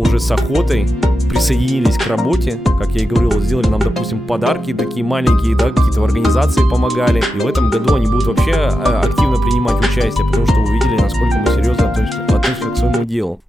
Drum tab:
HH |--x---x---x---x-|--x---x---------|--x---x---x---x-|--x---x---x---x-|
SH |xxxxxxxxxxxxxxxx|xxxxxxxx--------|xxxxxxxxxxxxxxxx|xxxxxxxxxxxxxxxx|
CP |------------x---|----------------|------------x---|------------x---|
SD |--r---r-----r---|----r--r--------|--r---r-----r--r|----r--r----r--r|
BD |o-----o----o----|o--o--o---------|o--o----o--o----|o--o----o-------|

HH |--x---x---x---x-|
SH |xxxxxxxxxxxxxxxx|
CP |------------x---|
SD |--r---r-----r--r|
BD |o--o----o--o----|